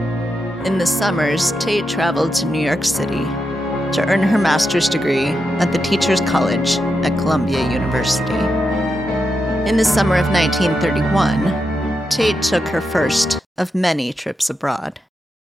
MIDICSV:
0, 0, Header, 1, 10, 480
1, 0, Start_track
1, 0, Tempo, 785340
1, 361, Time_signature, 3, 2, 24, 8
1, 2273, Tempo, 766284
1, 6113, Tempo, 786370
1, 8275, End_track
2, 0, Start_track
2, 0, Title_t, "Oboe"
2, 0, Program_c, 0, 68
2, 0, Note_on_c, 0, 75, 69
2, 350, Note_off_c, 0, 75, 0
2, 354, Note_on_c, 0, 73, 69
2, 1528, Note_off_c, 0, 73, 0
2, 1794, Note_on_c, 0, 73, 79
2, 2508, Note_on_c, 0, 80, 87
2, 2518, Note_off_c, 0, 73, 0
2, 2746, Note_on_c, 0, 78, 95
2, 2755, Note_off_c, 0, 80, 0
2, 3221, Note_on_c, 0, 77, 95
2, 3230, Note_off_c, 0, 78, 0
2, 4416, Note_off_c, 0, 77, 0
2, 4662, Note_on_c, 0, 75, 110
2, 5380, Note_on_c, 0, 82, 100
2, 5390, Note_off_c, 0, 75, 0
2, 5632, Note_on_c, 0, 81, 94
2, 5642, Note_off_c, 0, 82, 0
2, 6107, Note_off_c, 0, 81, 0
2, 6111, Note_on_c, 0, 78, 113
2, 6821, Note_on_c, 0, 82, 100
2, 6830, Note_off_c, 0, 78, 0
2, 7068, Note_on_c, 0, 81, 86
2, 7077, Note_off_c, 0, 82, 0
2, 7540, Note_off_c, 0, 81, 0
2, 7543, Note_on_c, 0, 70, 93
2, 8275, Note_off_c, 0, 70, 0
2, 8275, End_track
3, 0, Start_track
3, 0, Title_t, "Violin section"
3, 0, Program_c, 1, 48
3, 0, Note_on_c, 1, 72, 64
3, 347, Note_off_c, 1, 72, 0
3, 359, Note_on_c, 1, 70, 66
3, 1554, Note_off_c, 1, 70, 0
3, 1795, Note_on_c, 1, 68, 74
3, 2491, Note_off_c, 1, 68, 0
3, 2514, Note_on_c, 1, 77, 77
3, 2754, Note_off_c, 1, 77, 0
3, 2763, Note_on_c, 1, 75, 81
3, 3225, Note_on_c, 1, 73, 91
3, 3235, Note_off_c, 1, 75, 0
3, 4418, Note_off_c, 1, 73, 0
3, 4658, Note_on_c, 1, 72, 99
3, 5369, Note_off_c, 1, 72, 0
3, 5401, Note_on_c, 1, 79, 96
3, 5626, Note_on_c, 1, 75, 82
3, 5636, Note_off_c, 1, 79, 0
3, 6100, Note_off_c, 1, 75, 0
3, 6109, Note_on_c, 1, 74, 103
3, 6827, Note_off_c, 1, 74, 0
3, 6831, Note_on_c, 1, 79, 86
3, 7068, Note_off_c, 1, 79, 0
3, 7073, Note_on_c, 1, 78, 76
3, 7550, Note_off_c, 1, 78, 0
3, 7554, Note_on_c, 1, 67, 88
3, 8263, Note_off_c, 1, 67, 0
3, 8275, End_track
4, 0, Start_track
4, 0, Title_t, "Violin section"
4, 0, Program_c, 2, 48
4, 0, Note_on_c, 2, 61, 44
4, 0, Note_on_c, 2, 65, 52
4, 117, Note_off_c, 2, 61, 0
4, 130, Note_on_c, 2, 58, 46
4, 246, Note_off_c, 2, 58, 0
4, 253, Note_on_c, 2, 61, 46
4, 368, Note_off_c, 2, 61, 0
4, 374, Note_on_c, 2, 58, 51
4, 480, Note_off_c, 2, 58, 0
4, 483, Note_on_c, 2, 61, 47
4, 603, Note_off_c, 2, 61, 0
4, 612, Note_on_c, 2, 58, 50
4, 726, Note_off_c, 2, 58, 0
4, 734, Note_on_c, 2, 61, 50
4, 847, Note_off_c, 2, 61, 0
4, 859, Note_on_c, 2, 58, 51
4, 963, Note_on_c, 2, 61, 51
4, 968, Note_off_c, 2, 58, 0
4, 1078, Note_on_c, 2, 58, 54
4, 1079, Note_off_c, 2, 61, 0
4, 1195, Note_off_c, 2, 58, 0
4, 1199, Note_on_c, 2, 61, 51
4, 1309, Note_on_c, 2, 58, 55
4, 1316, Note_off_c, 2, 61, 0
4, 1432, Note_off_c, 2, 58, 0
4, 1433, Note_on_c, 2, 61, 51
4, 1555, Note_off_c, 2, 61, 0
4, 1559, Note_on_c, 2, 58, 54
4, 1678, Note_off_c, 2, 58, 0
4, 1679, Note_on_c, 2, 61, 52
4, 1773, Note_off_c, 2, 65, 0
4, 1797, Note_off_c, 2, 61, 0
4, 1803, Note_on_c, 2, 68, 62
4, 1804, Note_on_c, 2, 56, 58
4, 1911, Note_off_c, 2, 56, 0
4, 1922, Note_on_c, 2, 61, 53
4, 2037, Note_off_c, 2, 61, 0
4, 2048, Note_on_c, 2, 56, 60
4, 2160, Note_off_c, 2, 56, 0
4, 2168, Note_on_c, 2, 61, 59
4, 2275, Note_on_c, 2, 56, 59
4, 2281, Note_off_c, 2, 61, 0
4, 2396, Note_off_c, 2, 56, 0
4, 2401, Note_on_c, 2, 61, 57
4, 2519, Note_off_c, 2, 61, 0
4, 2526, Note_on_c, 2, 56, 58
4, 2642, Note_off_c, 2, 56, 0
4, 2655, Note_on_c, 2, 61, 59
4, 2765, Note_off_c, 2, 61, 0
4, 2773, Note_on_c, 2, 56, 65
4, 2883, Note_off_c, 2, 56, 0
4, 2886, Note_on_c, 2, 61, 58
4, 2999, Note_off_c, 2, 61, 0
4, 3010, Note_on_c, 2, 56, 61
4, 3121, Note_off_c, 2, 56, 0
4, 3128, Note_on_c, 2, 61, 61
4, 3240, Note_off_c, 2, 61, 0
4, 3254, Note_on_c, 2, 56, 64
4, 3354, Note_off_c, 2, 56, 0
4, 3376, Note_on_c, 2, 61, 62
4, 3482, Note_off_c, 2, 61, 0
4, 3490, Note_on_c, 2, 56, 67
4, 3598, Note_off_c, 2, 56, 0
4, 3600, Note_on_c, 2, 61, 67
4, 3712, Note_off_c, 2, 61, 0
4, 3719, Note_on_c, 2, 56, 70
4, 3831, Note_off_c, 2, 56, 0
4, 3837, Note_on_c, 2, 61, 66
4, 3940, Note_on_c, 2, 56, 67
4, 3950, Note_off_c, 2, 61, 0
4, 4061, Note_off_c, 2, 56, 0
4, 4067, Note_on_c, 2, 61, 67
4, 4185, Note_off_c, 2, 61, 0
4, 4194, Note_on_c, 2, 56, 74
4, 4308, Note_off_c, 2, 56, 0
4, 4316, Note_on_c, 2, 61, 69
4, 4429, Note_off_c, 2, 61, 0
4, 4430, Note_on_c, 2, 56, 70
4, 4546, Note_off_c, 2, 56, 0
4, 4551, Note_on_c, 2, 61, 66
4, 4662, Note_on_c, 2, 69, 72
4, 4663, Note_on_c, 2, 63, 71
4, 4666, Note_off_c, 2, 68, 0
4, 4667, Note_off_c, 2, 61, 0
4, 4712, Note_off_c, 2, 69, 0
4, 4713, Note_off_c, 2, 63, 0
4, 4917, Note_on_c, 2, 63, 70
4, 4917, Note_on_c, 2, 69, 69
4, 4967, Note_off_c, 2, 63, 0
4, 4967, Note_off_c, 2, 69, 0
4, 5148, Note_on_c, 2, 69, 69
4, 5149, Note_on_c, 2, 63, 69
4, 5198, Note_off_c, 2, 69, 0
4, 5199, Note_off_c, 2, 63, 0
4, 5398, Note_on_c, 2, 69, 67
4, 5400, Note_on_c, 2, 63, 66
4, 5448, Note_off_c, 2, 69, 0
4, 5450, Note_off_c, 2, 63, 0
4, 5633, Note_on_c, 2, 63, 70
4, 5634, Note_on_c, 2, 69, 69
4, 5683, Note_off_c, 2, 63, 0
4, 5684, Note_off_c, 2, 69, 0
4, 5877, Note_on_c, 2, 69, 68
4, 5882, Note_on_c, 2, 63, 70
4, 5927, Note_off_c, 2, 69, 0
4, 5932, Note_off_c, 2, 63, 0
4, 6127, Note_on_c, 2, 62, 69
4, 6128, Note_on_c, 2, 69, 72
4, 6176, Note_off_c, 2, 62, 0
4, 6177, Note_off_c, 2, 69, 0
4, 6354, Note_on_c, 2, 62, 64
4, 6357, Note_on_c, 2, 69, 69
4, 6403, Note_off_c, 2, 62, 0
4, 6406, Note_off_c, 2, 69, 0
4, 6590, Note_on_c, 2, 62, 66
4, 6594, Note_on_c, 2, 69, 65
4, 6639, Note_off_c, 2, 62, 0
4, 6643, Note_off_c, 2, 69, 0
4, 6838, Note_on_c, 2, 62, 65
4, 6839, Note_on_c, 2, 69, 66
4, 6887, Note_off_c, 2, 62, 0
4, 6888, Note_off_c, 2, 69, 0
4, 7077, Note_on_c, 2, 62, 69
4, 7080, Note_on_c, 2, 69, 67
4, 7126, Note_off_c, 2, 62, 0
4, 7129, Note_off_c, 2, 69, 0
4, 7316, Note_on_c, 2, 69, 62
4, 7317, Note_on_c, 2, 62, 62
4, 7365, Note_off_c, 2, 69, 0
4, 7366, Note_off_c, 2, 62, 0
4, 7561, Note_on_c, 2, 67, 68
4, 7564, Note_off_c, 2, 67, 0
4, 7564, Note_on_c, 2, 67, 67
4, 7613, Note_off_c, 2, 67, 0
4, 7797, Note_on_c, 2, 67, 60
4, 7802, Note_off_c, 2, 67, 0
4, 7802, Note_on_c, 2, 67, 57
4, 7851, Note_off_c, 2, 67, 0
4, 8037, Note_on_c, 2, 67, 60
4, 8086, Note_off_c, 2, 67, 0
4, 8275, End_track
5, 0, Start_track
5, 0, Title_t, "French horn section"
5, 0, Program_c, 3, 60
5, 0, Note_on_c, 3, 58, 54
5, 0, Note_on_c, 3, 61, 55
5, 339, Note_off_c, 3, 61, 0
5, 340, Note_off_c, 3, 58, 0
5, 359, Note_on_c, 3, 61, 59
5, 362, Note_on_c, 3, 58, 63
5, 1771, Note_off_c, 3, 61, 0
5, 1772, Note_off_c, 3, 58, 0
5, 1795, Note_on_c, 3, 61, 70
5, 1797, Note_on_c, 3, 53, 71
5, 3123, Note_off_c, 3, 53, 0
5, 3123, Note_off_c, 3, 61, 0
5, 3229, Note_on_c, 3, 61, 80
5, 3233, Note_on_c, 3, 56, 77
5, 4636, Note_off_c, 3, 61, 0
5, 4663, Note_off_c, 3, 56, 0
5, 4663, Note_on_c, 3, 57, 88
5, 4664, Note_on_c, 3, 63, 85
5, 5614, Note_off_c, 3, 57, 0
5, 5615, Note_off_c, 3, 63, 0
5, 5633, Note_on_c, 3, 57, 79
5, 5639, Note_on_c, 3, 63, 73
5, 6103, Note_off_c, 3, 57, 0
5, 6106, Note_off_c, 3, 63, 0
5, 6116, Note_on_c, 3, 57, 88
5, 6116, Note_on_c, 3, 62, 82
5, 7050, Note_off_c, 3, 57, 0
5, 7068, Note_off_c, 3, 62, 0
5, 7076, Note_on_c, 3, 62, 71
5, 7078, Note_on_c, 3, 57, 71
5, 7449, Note_off_c, 3, 57, 0
5, 7449, Note_off_c, 3, 62, 0
5, 7552, Note_on_c, 3, 67, 81
5, 7554, Note_on_c, 3, 58, 78
5, 8275, Note_off_c, 3, 58, 0
5, 8275, Note_off_c, 3, 67, 0
5, 8275, End_track
6, 0, Start_track
6, 0, Title_t, "Grand piano"
6, 0, Program_c, 4, 0
6, 0, Control_c, 4, 64, 127
6, 0, Note_on_c, 4, 34, 51
6, 0, Note_on_c, 4, 46, 54
6, 0, Note_on_c, 4, 53, 40
6, 0, Note_on_c, 4, 65, 41
6, 0, Note_on_c, 4, 73, 47
6, 337, Note_off_c, 4, 53, 0
6, 337, Note_off_c, 4, 65, 0
6, 339, Note_off_c, 4, 73, 0
6, 343, Note_off_c, 4, 46, 0
6, 344, Note_off_c, 4, 34, 0
6, 367, Note_on_c, 4, 37, 59
6, 367, Note_on_c, 4, 49, 54
6, 372, Control_c, 4, 64, 0
6, 459, Control_c, 4, 64, 127
6, 845, Note_on_c, 4, 53, 50
6, 848, Note_on_c, 4, 70, 53
6, 850, Note_on_c, 4, 65, 48
6, 1292, Note_off_c, 4, 53, 0
6, 1293, Note_off_c, 4, 70, 0
6, 1294, Note_off_c, 4, 65, 0
6, 1311, Note_on_c, 4, 53, 47
6, 1315, Note_on_c, 4, 70, 52
6, 1317, Note_on_c, 4, 65, 45
6, 1770, Note_off_c, 4, 53, 0
6, 1772, Note_off_c, 4, 70, 0
6, 1773, Note_off_c, 4, 65, 0
6, 1775, Note_off_c, 4, 37, 0
6, 1775, Note_off_c, 4, 49, 0
6, 1798, Note_on_c, 4, 49, 59
6, 1799, Note_on_c, 4, 37, 69
6, 1807, Control_c, 4, 64, 0
6, 1919, Control_c, 4, 64, 127
6, 2275, Note_on_c, 4, 53, 57
6, 2277, Note_on_c, 4, 61, 54
6, 2278, Note_on_c, 4, 68, 63
6, 2732, Note_off_c, 4, 53, 0
6, 2733, Note_off_c, 4, 61, 0
6, 2733, Note_off_c, 4, 68, 0
6, 2756, Note_on_c, 4, 53, 53
6, 2759, Note_on_c, 4, 61, 53
6, 2762, Note_on_c, 4, 68, 59
6, 3207, Note_off_c, 4, 53, 0
6, 3208, Note_off_c, 4, 37, 0
6, 3208, Note_off_c, 4, 49, 0
6, 3208, Note_off_c, 4, 61, 0
6, 3210, Note_off_c, 4, 68, 0
6, 3226, Note_on_c, 4, 41, 78
6, 3229, Note_on_c, 4, 29, 71
6, 3242, Control_c, 4, 64, 0
6, 3340, Control_c, 4, 64, 127
6, 3699, Note_on_c, 4, 61, 64
6, 3702, Note_on_c, 4, 53, 66
6, 3705, Note_on_c, 4, 68, 71
6, 4155, Note_off_c, 4, 61, 0
6, 4156, Note_off_c, 4, 53, 0
6, 4157, Note_off_c, 4, 68, 0
6, 4179, Note_on_c, 4, 53, 62
6, 4180, Note_on_c, 4, 61, 60
6, 4181, Note_on_c, 4, 68, 64
6, 4634, Note_off_c, 4, 41, 0
6, 4635, Note_off_c, 4, 53, 0
6, 4636, Note_off_c, 4, 29, 0
6, 4636, Note_off_c, 4, 61, 0
6, 4636, Note_off_c, 4, 68, 0
6, 4665, Note_on_c, 4, 48, 77
6, 4669, Note_on_c, 4, 36, 86
6, 4672, Control_c, 4, 64, 0
6, 4759, Control_c, 4, 64, 127
6, 5147, Note_on_c, 4, 57, 67
6, 5148, Note_on_c, 4, 63, 66
6, 5150, Note_on_c, 4, 69, 72
6, 5605, Note_off_c, 4, 57, 0
6, 5606, Note_off_c, 4, 63, 0
6, 5607, Note_off_c, 4, 69, 0
6, 5626, Note_on_c, 4, 57, 60
6, 5630, Note_on_c, 4, 63, 63
6, 5631, Note_on_c, 4, 69, 69
6, 6085, Note_off_c, 4, 57, 0
6, 6087, Note_off_c, 4, 63, 0
6, 6087, Note_off_c, 4, 69, 0
6, 6090, Note_off_c, 4, 48, 0
6, 6092, Note_off_c, 4, 36, 0
6, 6114, Note_on_c, 4, 38, 82
6, 6114, Note_on_c, 4, 50, 79
6, 6123, Control_c, 4, 64, 0
6, 6203, Control_c, 4, 64, 127
6, 6598, Note_on_c, 4, 57, 69
6, 6601, Note_on_c, 4, 62, 66
6, 6601, Note_on_c, 4, 74, 72
6, 7046, Note_off_c, 4, 57, 0
6, 7048, Note_off_c, 4, 62, 0
6, 7048, Note_off_c, 4, 74, 0
6, 7071, Note_on_c, 4, 57, 59
6, 7077, Note_on_c, 4, 62, 56
6, 7077, Note_on_c, 4, 74, 63
6, 7523, Note_off_c, 4, 38, 0
6, 7523, Note_off_c, 4, 50, 0
6, 7524, Note_off_c, 4, 57, 0
6, 7527, Note_off_c, 4, 62, 0
6, 7527, Note_off_c, 4, 74, 0
6, 7549, Note_on_c, 4, 51, 69
6, 7550, Note_on_c, 4, 39, 80
6, 7559, Control_c, 4, 64, 0
6, 7639, Control_c, 4, 64, 127
6, 8036, Note_on_c, 4, 55, 56
6, 8038, Note_on_c, 4, 67, 56
6, 8042, Note_on_c, 4, 70, 62
6, 8275, Note_off_c, 4, 39, 0
6, 8275, Note_off_c, 4, 51, 0
6, 8275, Note_off_c, 4, 55, 0
6, 8275, Note_off_c, 4, 67, 0
6, 8275, Note_off_c, 4, 70, 0
6, 8275, End_track
7, 0, Start_track
7, 0, Title_t, "Viola section"
7, 0, Program_c, 5, 48
7, 0, Note_on_c, 5, 53, 47
7, 0, Note_on_c, 5, 58, 47
7, 1773, Note_off_c, 5, 53, 0
7, 1773, Note_off_c, 5, 58, 0
7, 1796, Note_on_c, 5, 56, 62
7, 1800, Note_on_c, 5, 53, 60
7, 4639, Note_off_c, 5, 53, 0
7, 4660, Note_on_c, 5, 60, 71
7, 4662, Note_off_c, 5, 56, 0
7, 4662, Note_on_c, 5, 57, 70
7, 4711, Note_off_c, 5, 60, 0
7, 4712, Note_off_c, 5, 57, 0
7, 4913, Note_on_c, 5, 57, 68
7, 4913, Note_on_c, 5, 60, 66
7, 4963, Note_off_c, 5, 57, 0
7, 4963, Note_off_c, 5, 60, 0
7, 5156, Note_on_c, 5, 57, 63
7, 5156, Note_on_c, 5, 60, 68
7, 5206, Note_off_c, 5, 57, 0
7, 5207, Note_off_c, 5, 60, 0
7, 5398, Note_on_c, 5, 60, 66
7, 5399, Note_on_c, 5, 57, 60
7, 5448, Note_off_c, 5, 60, 0
7, 5449, Note_off_c, 5, 57, 0
7, 5638, Note_on_c, 5, 57, 70
7, 5640, Note_on_c, 5, 60, 68
7, 5688, Note_off_c, 5, 57, 0
7, 5690, Note_off_c, 5, 60, 0
7, 5876, Note_on_c, 5, 57, 64
7, 5877, Note_on_c, 5, 60, 66
7, 5927, Note_off_c, 5, 57, 0
7, 5927, Note_off_c, 5, 60, 0
7, 6113, Note_on_c, 5, 54, 68
7, 6115, Note_on_c, 5, 57, 70
7, 6162, Note_off_c, 5, 54, 0
7, 6164, Note_off_c, 5, 57, 0
7, 6353, Note_on_c, 5, 54, 62
7, 6355, Note_on_c, 5, 57, 68
7, 6402, Note_off_c, 5, 54, 0
7, 6404, Note_off_c, 5, 57, 0
7, 6595, Note_on_c, 5, 57, 62
7, 6599, Note_on_c, 5, 54, 61
7, 6644, Note_off_c, 5, 57, 0
7, 6648, Note_off_c, 5, 54, 0
7, 6832, Note_on_c, 5, 57, 63
7, 6834, Note_on_c, 5, 54, 56
7, 6881, Note_off_c, 5, 57, 0
7, 6882, Note_off_c, 5, 54, 0
7, 7069, Note_on_c, 5, 57, 67
7, 7070, Note_on_c, 5, 54, 65
7, 7118, Note_off_c, 5, 57, 0
7, 7119, Note_off_c, 5, 54, 0
7, 7312, Note_on_c, 5, 57, 61
7, 7315, Note_on_c, 5, 54, 61
7, 7361, Note_off_c, 5, 57, 0
7, 7364, Note_off_c, 5, 54, 0
7, 7553, Note_on_c, 5, 55, 68
7, 7553, Note_on_c, 5, 63, 68
7, 7602, Note_off_c, 5, 55, 0
7, 7602, Note_off_c, 5, 63, 0
7, 7803, Note_on_c, 5, 63, 59
7, 7804, Note_on_c, 5, 55, 58
7, 7852, Note_off_c, 5, 63, 0
7, 7853, Note_off_c, 5, 55, 0
7, 8041, Note_on_c, 5, 63, 56
7, 8042, Note_on_c, 5, 55, 52
7, 8090, Note_off_c, 5, 63, 0
7, 8091, Note_off_c, 5, 55, 0
7, 8275, End_track
8, 0, Start_track
8, 0, Title_t, "Timpani"
8, 0, Program_c, 6, 47
8, 6112, Note_on_c, 6, 50, 85
8, 6804, Note_off_c, 6, 50, 0
8, 8275, End_track
9, 0, Start_track
9, 0, Title_t, "Cello section"
9, 0, Program_c, 7, 48
9, 0, Note_on_c, 7, 46, 50
9, 339, Note_off_c, 7, 46, 0
9, 359, Note_on_c, 7, 49, 53
9, 3228, Note_on_c, 7, 41, 72
9, 3231, Note_off_c, 7, 49, 0
9, 4635, Note_off_c, 7, 41, 0
9, 4654, Note_on_c, 7, 36, 84
9, 5092, Note_off_c, 7, 36, 0
9, 5151, Note_on_c, 7, 36, 84
9, 5576, Note_off_c, 7, 36, 0
9, 5632, Note_on_c, 7, 36, 82
9, 6056, Note_off_c, 7, 36, 0
9, 6115, Note_on_c, 7, 38, 81
9, 6536, Note_off_c, 7, 38, 0
9, 6589, Note_on_c, 7, 38, 81
9, 7010, Note_off_c, 7, 38, 0
9, 7070, Note_on_c, 7, 38, 73
9, 7492, Note_off_c, 7, 38, 0
9, 7552, Note_on_c, 7, 39, 77
9, 7974, Note_off_c, 7, 39, 0
9, 8033, Note_on_c, 7, 39, 72
9, 8275, Note_off_c, 7, 39, 0
9, 8275, End_track
10, 0, Start_track
10, 0, Title_t, "Double bass section"
10, 0, Program_c, 8, 48
10, 0, Note_on_c, 8, 34, 50
10, 335, Note_off_c, 8, 34, 0
10, 356, Note_on_c, 8, 37, 57
10, 3228, Note_on_c, 8, 29, 70
10, 3229, Note_off_c, 8, 37, 0
10, 4635, Note_off_c, 8, 29, 0
10, 4660, Note_on_c, 8, 36, 87
10, 5095, Note_off_c, 8, 36, 0
10, 5148, Note_on_c, 8, 36, 79
10, 5574, Note_off_c, 8, 36, 0
10, 5630, Note_on_c, 8, 36, 82
10, 6054, Note_off_c, 8, 36, 0
10, 6106, Note_on_c, 8, 38, 87
10, 6532, Note_off_c, 8, 38, 0
10, 6589, Note_on_c, 8, 38, 84
10, 7010, Note_off_c, 8, 38, 0
10, 7066, Note_on_c, 8, 38, 76
10, 7490, Note_off_c, 8, 38, 0
10, 7547, Note_on_c, 8, 39, 75
10, 7971, Note_off_c, 8, 39, 0
10, 8034, Note_on_c, 8, 39, 72
10, 8275, Note_off_c, 8, 39, 0
10, 8275, End_track
0, 0, End_of_file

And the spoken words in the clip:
In the summers, Tate traveled to New York City to earn her master's degree at the Teachers College at Columbia University. In the summer of 1931, Tate took her first of many trips abroad,